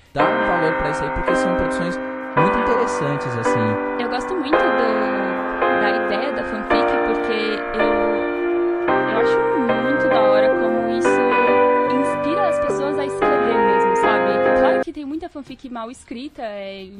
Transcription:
0.19 upright piano C2 C3 C4 D#4 G4 C5
1.27 upright piano C4 D#4 G4 C5
2.37 upright piano G1 G2 B3 D4 G4 B4
3.45 upright piano B3 D4 G4 B4
4.53 upright piano F1 F2 C4 F4 G#4 C5
5.61 upright piano C4 F4 G#4 C5
6.70 upright piano A#1 A#2 D4 F4 A#4 D5
7.79 upright piano D4 F4 A#4 D5
8.35 soft synth lead F4
8.88 picked electric bass C2, upright piano C3 C4 D#4 G4 C5, soft synth lead G4
9.15 soft synth lead A#4
9.69 picked electric bass C2, upright piano C4 D#4 G4 C5, soft synth lead C5
9.96 picked electric bass C2, soft synth lead C5
10.11 upright piano C4 D#4 G4 C5
10.52 soft synth lead F4
10.78 picked electric bass F1
11.04 picked electric bass G1, upright piano G2 B3 D4 G4 B4, soft synth lead G4
11.31 upright piano B3 D4 G4 B4, soft synth lead B4
11.47 upright piano B3 D4 G4 D5
11.86 picked electric bass G1, soft synth lead D5
12.13 picked electric bass G1, soft synth lead D5
12.68 picked electric bass D2, soft synth lead G4
12.94 picked electric bass G1
13.21 picked electric bass F1, upright piano G#3 C4 F4 G#4, soft synth lead G#4
13.51 soft synth lead A#4
14.02 picked electric bass F1, upright piano G#3 C4 F4 G#4, soft synth lead C5
14.30 picked electric bass F1, soft synth lead C5
14.45 upright piano G#3 C4 F4 G#4

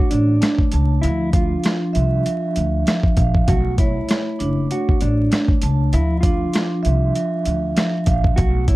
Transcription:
Already playing: vibraphone A3 D4 C#5
0.11 upright bass A1, clean electric guitar D4, closed hi-hat
0.41 vibraphone A3, cross-stick, snare, closed hi-hat
0.58 kick
0.72 upright bass C#2, vibraphone A5, closed hi-hat
1.02 upright bass D2, vibraphone F3, clean electric guitar E4, closed hi-hat
1.33 vibraphone D4, clean electric guitar F4, kick, closed hi-hat
1.64 vibraphone F3, cross-stick, snare, closed hi-hat
1.93 upright bass C2, vibraphone E5, closed hi-hat
2.26 vibraphone F3, closed hi-hat
2.56 upright bass D2, closed hi-hat
2.87 vibraphone F3, cross-stick, snare, closed hi-hat
3.03 kick
3.17 upright bass A#1, vibraphone F5, kick, closed hi-hat
3.35 kick
3.48 upright bass B1, vibraphone A3, clean electric guitar F#4, kick, closed hi-hat
3.78 clean electric guitar E4, vibraphone C#5, kick, closed hi-hat
4.09 vibraphone A3, cross-stick, snare, closed hi-hat
4.39 upright bass F#1, vibraphone D4, closed hi-hat
4.71 vibraphone A3, clean electric guitar F#4, closed hi-hat
4.89 kick
5.01 upright bass A1, clean electric guitar D4, closed hi-hat
5.31 vibraphone A3, cross-stick, snare, closed hi-hat
5.48 kick
5.62 upright bass C#2, vibraphone A5, closed hi-hat
5.93 upright bass D2, vibraphone F3, clean electric guitar E4, closed hi-hat
6.21 vibraphone D4, clean electric guitar F4, kick, closed hi-hat
6.53 vibraphone F3, cross-stick, snare, closed hi-hat
6.83 upright bass C2, vibraphone E5, closed hi-hat
7.15 vibraphone F3, closed hi-hat
7.45 upright bass D2, closed hi-hat
7.77 vibraphone F3, cross-stick, snare, closed hi-hat
8.06 upright bass A#1, vibraphone F5, kick, closed hi-hat
8.24 kick
8.36 upright bass B1, vibraphone A3, clean electric guitar F#4, kick, closed hi-hat
8.68 clean electric guitar E4, vibraphone C#5, kick, closed hi-hat

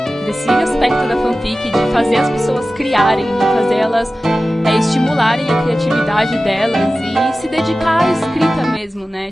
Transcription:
0.06 steel-string acoustic guitar D3, fiddle D5
0.29 fiddle C5
0.47 steel-string acoustic guitar D3 A3 D4 F#4, mandolin A3 F#4 D5 F#5, fiddle B4
0.71 steel-string acoustic guitar D4 F#4, fiddle A#4
0.89 steel-string acoustic guitar D3 A3 D4 F#4, mandolin A3 F#4 D5 F#5, fiddle A4
1.12 steel-string acoustic guitar D4 F#4, fiddle B4
1.31 steel-string acoustic guitar A2, fiddle C5
1.52 fiddle D5
1.73 steel-string acoustic guitar D3 A3 D4 F#4, mandolin A3 F#4 D5 F#5, fiddle B4
1.95 steel-string acoustic guitar D4 F#4, fiddle A#4
2.14 steel-string acoustic guitar D3 A3 D4 F#4, mandolin A3 F#4 D5 F#5, fiddle A4
2.37 fiddle A#4
2.56 steel-string acoustic guitar G2, fiddle B4
2.79 fiddle C5
2.98 steel-string acoustic guitar D3 G3 B3 G4, mandolin B3 G4 D5 G5, fiddle B4
3.21 steel-string acoustic guitar B3 G4, fiddle B4
3.40 steel-string acoustic guitar D3 G3 B3 G4, mandolin B3 G4 D5 G5
3.83 steel-string acoustic guitar A2
4.23 steel-string acoustic guitar E3 A3 C4 E4, mandolin C4 E4 C5 A5
4.65 steel-string acoustic guitar E3 A3 C4 E4, mandolin C4 E4 C5 A5, fiddle A5
4.88 fiddle G5
5.07 steel-string acoustic guitar D3, fiddle F#5
5.30 fiddle D5
5.48 steel-string acoustic guitar E3, mandolin A3 F#4 D5 F#5, fiddle B4
5.71 fiddle C5
5.90 steel-string acoustic guitar D3, mandolin A3 F#4 D5 F#5, fiddle D5
6.13 fiddle F#5
6.33 steel-string acoustic guitar C3, fiddle E5
6.55 fiddle D5
6.74 steel-string acoustic guitar F#2, mandolin C4 E4 C5 G5, fiddle E5
6.96 fiddle F#5
7.15 steel-string acoustic guitar B2, mandolin C4 E4 C5 G5, fiddle E5
7.39 fiddle C5
7.58 steel-string acoustic guitar A2, five-string banjo A3
7.80 five-string banjo E4
7.99 steel-string acoustic guitar E3 A3 C4 E4, mandolin C4 E4 C5 A5, five-string banjo E4
8.22 five-string banjo A3, steel-string acoustic guitar C4 E4
8.41 steel-string acoustic guitar E3 A3 C4 E4, mandolin C4 E4 C5 A5, five-string banjo E4
8.64 steel-string acoustic guitar C4 E4, five-string banjo A4

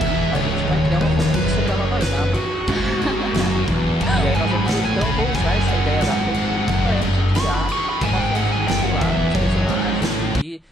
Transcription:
Already playing: lead electric guitar E5
0.01 fingered electric bass E1, distorted electric guitar E2, kick, crash
0.34 fingered electric bass C#1, distorted electric guitar C#2, lead electric guitar C#5, crash
0.68 fingered electric bass D#1, distorted electric guitar D#2, high tom
1.01 lead electric guitar C#5, mid tom
1.19 snare
1.34 fingered electric bass F#1, distorted electric guitar F#2, lead electric guitar B4, kick, crash
1.67 fingered electric bass F#1, distorted electric guitar F#2, lead electric guitar C#5, crash
2.00 fingered electric bass F#1, distorted electric guitar F#2, lead electric guitar B4, snare, crash
2.34 lead electric guitar F#4, crash
2.68 fingered electric bass G#1, distorted electric guitar G#2, kick, crash
3.02 crash
3.34 fingered electric bass F#1, distorted electric guitar F#2, snare, crash
3.68 fingered electric bass E1, distorted electric guitar E2, kick, crash
4.00 fingered electric bass F#1, distorted electric guitar F#2, lead electric guitar B5, kick, crash
4.19 lead electric guitar F#5
4.34 fingered electric bass G#1, distorted electric guitar G#2, lead electric guitar G#5, crash
4.51 lead electric guitar B5
4.67 fingered electric bass A1, distorted electric guitar A2, lead electric guitar F#5, snare, crash
4.84 lead electric guitar G#5
5.01 fingered electric bass C#2, distorted electric guitar C#3, lead electric guitar B5, kick, crash
5.19 lead electric guitar F#5
5.34 fingered electric bass F#1, distorted electric guitar F#2, lead electric guitar G#5, kick, crash
5.68 lead electric guitar F#5, crash
6.01 fingered electric bass G#1, distorted electric guitar G#2, snare, crash
6.34 crash
6.68 fingered electric bass F#1, distorted electric guitar F#2, kick, crash
7.01 fingered electric bass F#1, distorted electric guitar F#2, crash
7.35 fingered electric bass F#1, distorted electric guitar F#2, lead electric guitar C#6, snare, crash
7.54 lead electric guitar B5
7.69 lead electric guitar C#6, crash
7.89 lead electric guitar B5
8.01 fingered electric bass G#1, distorted electric guitar G#2, lead electric guitar G#5, kick, crash
8.20 lead electric guitar G5
8.35 lead electric guitar F#5, crash
8.52 lead electric guitar G#5
8.68 fingered electric bass F#1, distorted electric guitar F#2, lead electric guitar G5, snare, crash
8.83 lead electric guitar F#5
9.01 fingered electric bass E1, distorted electric guitar E2, lead electric guitar E5, kick, crash
9.35 fingered electric bass F#1, distorted electric guitar F#2, lead electric guitar C#5, kick, crash
9.69 fingered electric bass G#1, distorted electric guitar G#2, crash
10.01 fingered electric bass A1, distorted electric guitar A2, snare, crash
10.35 fingered electric bass C#2, distorted electric guitar C#3, kick, crash

